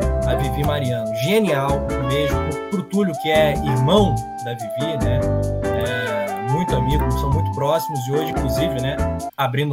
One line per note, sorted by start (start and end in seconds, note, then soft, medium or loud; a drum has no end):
0.00 0.20 C2 medium
0.00 0.20 E4 medium
0.00 0.20 G4 medium
0.00 0.21 C5 medium
0.00 0.37 E5 loud
0.00 shaker medium
0.22 0.58 C2 medium
0.22 shaker medium
0.32 0.82 E4 medium
0.32 0.82 G4 medium
0.32 0.83 C5 medium
0.32 0.67 G5 loud
0.44 shaker loud
0.64 0.82 G2 medium
0.64 1.06 E5 loud
0.64 shaker medium
0.85 shaker medium
1.06 1.45 E5 loud
1.06 shaker medium
1.26 shaker medium
1.47 1.60 E4 medium
1.47 1.61 G4 medium
1.47 1.61 C5 medium
1.47 1.56 C#5 medium
1.47 shaker medium
1.58 1.64 C#5 medium
1.65 1.81 C#4 medium
1.65 1.82 E4 medium
1.65 1.71 C#5 medium
1.65 shaker medium
1.69 1.87 C#2 loud
1.69 1.82 A4 medium
1.69 1.79 C#5 medium
1.80 1.86 C#5 medium
1.87 2.25 C#2 medium
1.87 2.14 C#4 medium
1.87 2.15 E4 medium
1.87 2.15 A4 medium
1.87 2.00 A4 medium
1.87 1.93 C#5 soft
1.87 shaker medium
1.95 2.01 C#5 medium
2.02 2.31 C#5 loud
2.02 2.08 C#5 medium
2.09 2.15 C#5 medium
2.09 shaker medium
2.16 2.23 C#5 medium
2.30 2.49 E2 medium
2.30 2.81 C#4 medium
2.30 2.81 E4 medium
2.30 2.82 G4 medium
2.30 2.50 A4 medium
2.30 shaker medium
2.51 2.81 A4 medium
2.51 shaker loud
2.72 shaker medium
2.93 3.17 E5 medium
2.93 shaker loud
3.14 3.69 G5 loud
3.14 shaker medium
3.33 3.53 D2 medium
3.33 3.53 A3 medium
3.33 3.54 D4 medium
3.33 3.54 G4 medium
3.33 shaker loud
3.55 3.91 D2 medium
3.55 shaker medium
3.66 4.16 A3 medium
3.66 4.17 D4 medium
3.66 4.17 G4 medium
3.66 3.97 A5 loud
3.76 shaker loud
3.97 4.15 A1 medium
3.97 4.17 G5 medium
3.97 shaker medium
4.17 4.57 G5 loud
4.17 shaker loud
4.38 shaker medium
4.59 4.99 E5 loud
4.59 shaker medium
4.80 4.94 A3 medium
4.80 4.94 D4 medium
4.80 4.94 A4 medium
4.80 shaker medium
5.00 5.19 G1 loud
5.00 5.14 B3 medium
5.00 5.15 D4 medium
5.00 5.15 G4 medium
5.00 5.41 D5 loud
5.00 shaker medium
5.20 5.58 G1 medium
5.20 5.47 B3 medium
5.20 5.47 D4 medium
5.20 5.48 G4 medium
5.20 shaker medium
5.43 5.83 D5 loud
5.43 shaker medium
5.62 5.83 D2 medium
5.62 6.14 B3 medium
5.62 6.14 D4 medium
5.62 5.83 G4 medium
5.62 6.15 G4 medium
5.62 shaker medium
5.84 6.06 B4 loud
5.84 5.96 E5 medium
5.84 shaker loud
6.06 6.27 A4 loud
6.06 6.29 D5 loud
6.06 shaker medium
6.28 6.60 G4 medium
6.28 6.50 G5 loud
6.28 shaker medium
6.48 7.02 A5 loud
6.48 shaker medium
6.68 6.87 C2 loud
6.68 6.87 C4 medium
6.68 6.87 E4 medium
6.68 6.88 G4 medium
6.68 shaker loud
6.90 7.26 C2 medium
6.90 shaker medium
6.99 7.50 C4 medium
6.99 7.50 E4 medium
6.99 7.51 G4 medium
6.99 7.33 B5 loud
7.11 shaker loud
7.31 7.49 G2 medium
7.31 7.52 A5 loud
7.31 shaker medium
7.53 shaker medium
7.74 shaker medium
7.92 8.37 G5 loud
7.92 shaker medium
8.13 8.27 C4 medium
8.13 8.28 E4 medium
8.13 8.28 G4 medium
8.13 shaker medium
8.34 8.54 C#2 medium
8.34 8.48 C#4 medium
8.34 8.49 E4 medium
8.34 8.49 A4 medium
8.34 8.77 E5 loud
8.34 shaker medium
8.56 8.92 C#2 medium
8.56 8.81 C#4 medium
8.56 8.82 E4 medium
8.56 8.82 G4 medium
8.56 shaker medium
8.78 9.17 E5 loud
8.78 shaker medium
8.97 9.16 E2 medium
8.97 9.30 C#4 medium
8.97 9.30 E4 medium
8.97 9.30 A4 medium
8.97 shaker medium
9.20 9.30 F5 loud
9.20 shaker loud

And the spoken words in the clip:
a Vivi Mariano. Genial. Um beijo para o Túlio, que é irmão da Vivi, né? É, muito amigo, são muito próximos. E hoje, inclusive, né? abrindo